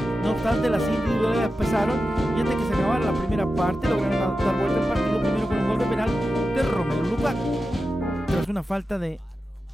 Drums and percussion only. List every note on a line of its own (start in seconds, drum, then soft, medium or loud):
0.23 snare soft
0.37 snare soft
0.50 concert bass drum medium
0.50 snare medium
0.78 snare medium
0.92 snare soft
1.06 concert bass drum medium
1.34 snare soft
1.62 concert bass drum medium
1.62 snare medium
1.75 snare soft
1.89 snare soft
2.17 concert bass drum medium
2.17 snare medium
2.45 snare soft
2.59 snare soft
2.73 concert bass drum medium
2.73 snare medium
3.01 snare soft
3.14 snare soft
3.28 concert bass drum medium
3.56 snare soft
3.84 concert bass drum medium
3.84 snare medium
3.84 crash soft
3.98 snare soft
4.11 snare medium
4.39 concert bass drum medium
4.39 snare medium
4.67 snare soft
4.81 snare soft
4.95 concert bass drum medium
4.95 snare medium
5.23 snare medium
5.37 snare soft
5.51 concert bass drum medium
5.79 snare soft
6.06 concert bass drum medium
6.06 snare medium
6.20 snare soft
6.34 snare soft
6.62 concert bass drum medium
6.62 snare medium
6.90 snare soft
7.03 snare soft
7.17 concert bass drum medium
7.17 snare medium
7.73 concert bass drum medium
7.73 snare medium
8.28 concert bass drum medium
8.28 snare medium
8.28 crash soft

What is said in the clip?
No obstante, las individualidades pesaron y antes que se acabara la primera parte lograron dar vuelta al partido primero con un gol de penal de Romelu Lukaku. Tras una falta de